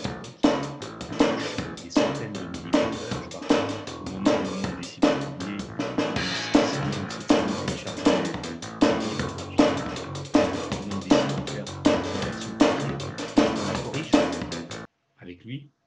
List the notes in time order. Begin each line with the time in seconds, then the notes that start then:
0.04 A1, kick, closed hi-hat
0.24 closed hi-hat
0.43 snare, closed hi-hat
0.53 C#2
0.63 closed hi-hat
0.81 A1, closed hi-hat
1.01 kick, closed hi-hat
1.09 A1, snare
1.19 snare, closed hi-hat
1.29 A2
1.38 A1, snare, open hi-hat
1.58 A1, kick, closed hi-hat
1.77 closed hi-hat
1.96 snare, closed hi-hat
2.06 C#2
2.15 closed hi-hat
2.35 A1, closed hi-hat
2.54 kick, closed hi-hat
2.64 A1
2.73 snare, closed hi-hat
2.83 A2, kick
2.92 E1, open hi-hat
3.11 E1, kick, closed hi-hat
3.31 closed hi-hat
3.41 snare
3.49 snare, closed hi-hat
3.58 G#1
3.69 snare, closed hi-hat
3.87 E1, closed hi-hat
4.06 kick, closed hi-hat
4.15 E1
4.25 snare, closed hi-hat
4.34 E2
4.44 E1, open hi-hat
4.64 A1, kick, closed hi-hat
4.83 closed hi-hat
5.02 snare, closed hi-hat
5.12 C#2
5.21 closed hi-hat
5.40 A1, closed hi-hat
5.59 kick, closed hi-hat
5.69 A1
5.78 B1, snare
5.97 A1, snare
6.16 A1, kick, crash
6.26 closed hi-hat
6.35 closed hi-hat
6.54 snare, closed hi-hat
6.64 A1, closed hi-hat
6.73 C#2, closed hi-hat
6.83 kick, snare
6.92 F#1, closed hi-hat
7.02 A1
7.11 closed hi-hat
7.20 closed hi-hat
7.29 A2, snare, closed hi-hat
7.39 kick, closed hi-hat
7.48 F#1, open hi-hat
7.58 closed hi-hat
7.68 kick, closed hi-hat
7.77 closed hi-hat
7.87 A1, closed hi-hat
7.97 snare, closed hi-hat
8.05 E2, snare, closed hi-hat
8.15 E2, closed hi-hat
8.25 closed hi-hat
8.34 kick
8.43 E2, closed hi-hat
8.62 A1, closed hi-hat
8.81 A2, snare, closed hi-hat
8.91 kick
9.00 open hi-hat
9.09 G1
9.19 F#1, kick, closed hi-hat
9.29 closed hi-hat
9.38 closed hi-hat
9.58 snare, closed hi-hat
9.67 F#1, closed hi-hat
9.77 B1, closed hi-hat
9.86 kick, snare
9.96 E1, closed hi-hat
10.05 F#1
10.15 closed hi-hat
10.25 closed hi-hat
10.34 F#2, snare, closed hi-hat
10.43 kick, closed hi-hat
10.53 E1, snare, open hi-hat
10.63 closed hi-hat
10.72 kick, closed hi-hat
10.82 closed hi-hat
10.91 F#1, closed hi-hat
11.01 closed hi-hat
11.10 C#2, snare, closed hi-hat
11.19 C#2, closed hi-hat
11.29 closed hi-hat
11.38 kick
11.47 C#2, closed hi-hat
11.67 F#1, closed hi-hat
11.85 F#2, snare, closed hi-hat
11.94 kick
12.04 snare, open hi-hat
12.14 C#2, snare
12.22 A1, kick, closed hi-hat
12.32 closed hi-hat
12.41 closed hi-hat
12.60 snare, closed hi-hat
12.70 A1, closed hi-hat
12.80 C#2, closed hi-hat
12.89 kick
13.00 F#1, closed hi-hat
13.07 A1
13.18 snare, closed hi-hat
13.28 closed hi-hat
13.37 A2, snare, closed hi-hat
13.46 kick, closed hi-hat
13.54 F#1, open hi-hat
13.66 snare, closed hi-hat
13.75 kick, closed hi-hat
13.84 closed hi-hat
13.93 A1, closed hi-hat
14.03 closed hi-hat
14.13 E2, snare, closed hi-hat
14.23 E2, closed hi-hat
14.32 closed hi-hat
14.42 kick
14.51 E2, closed hi-hat
14.70 A1, closed hi-hat